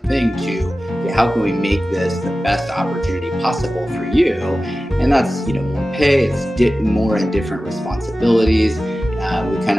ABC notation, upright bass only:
X:1
M:9/8
L:1/8
Q:3/8=74
K:Bbm
V:1 name="Upright bass" clef=bass
B,,, z F,,2 B,,,2 F,,3 | B,,, z F,,2 B,,,2 F,,3 | G,,, z D,,2 G,,,2 D,,3 | E,, z B,,,2 E,,2 B,,,3 |]